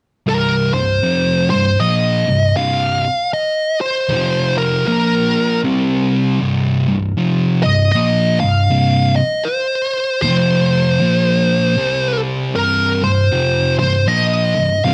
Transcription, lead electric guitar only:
0.28 A#4
0.74 C5
1.50 C5
1.80 D#5
2.56 F5
3.33 D#5
3.81 C5
4.58 A#4
4.87 A#4
7.63 D#5
7.92 D#5
8.40 F5
9.16 D#5
9.45 C5
10.22 C5
12.55 A#4
13.04 C5
13.79 C5
14.08 D#5
14.85 F5

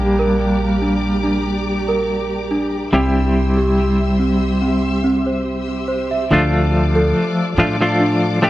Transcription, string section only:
Already playing: G4 D5 A#5 D6
2.93 E5 C6 E6
6.31 F4 D5 A5 D6

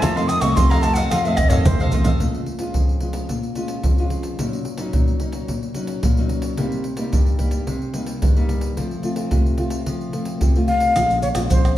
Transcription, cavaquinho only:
0.02 F4 A4 D#5 F5
0.16 A4 D#5 F5
0.41 A4 D#5 F5
0.57 F4 A4 D#5 F5
0.71 A4 D#5 F5
0.84 muted cavaquinho stroke
0.96 A4 D#5 F5
1.12 F4 A4 D#5 F5
1.27 A4 D#5 F5
1.38 muted cavaquinho stroke
1.51 A4 D#5 F5
1.80 A4 D#5 F5
1.93 F4 A4 D#5 F5
2.05 A4 D#5 F5

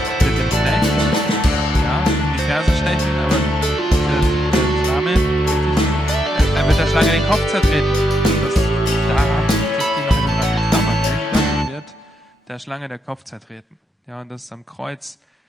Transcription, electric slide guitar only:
0.10 C5
0.24 A4
0.40 C5
0.53 D5
2.39 C5
3.63 A4
3.78 F4
4.09 F4
4.53 F#4
6.09 E5
6.26 D5
6.41 A4
6.55 E5
6.71 D5
6.87 A4
7.02 E5
7.18 D5
7.31 A4
7.64 G4
9.81 B5
10.11 B5
10.29 A5
10.42 F#5
10.57 A5
10.75 A5
11.38 A5

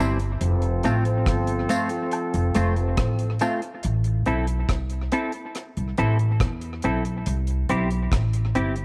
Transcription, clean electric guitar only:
0.00 G3 C4 E4
0.84 A3 C4 F4
1.69 A3 C4 F4
2.55 A3 C4 F4
3.41 A3 C4 F4
4.26 C4 E4 A4
5.12 C4 E4 A4
5.98 C4 E4 A4
6.84 C4 E4 A4
7.70 C4 E4 G4
8.55 C4 E4 G4

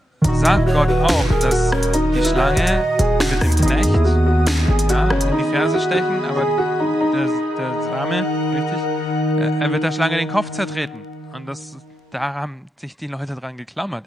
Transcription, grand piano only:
0.25 D#4
0.56 E4
0.66 F#4
0.88 F#4
1.30 G#4
1.51 F#4
1.72 C#4
1.94 D#4
2.25 E4
2.36 F#4
2.57 F#4
2.99 G#4
3.20 F#4
3.42 D#4
3.62 D#4
3.94 E4
4.05 F#4
4.26 F#4
4.69 G#4
4.90 F#4
5.11 C#4
5.32 D#4
5.64 E4
5.74 F#4
5.94 F#4
6.37 G#4
6.58 F#4
6.80 D#4
7.01 D#4

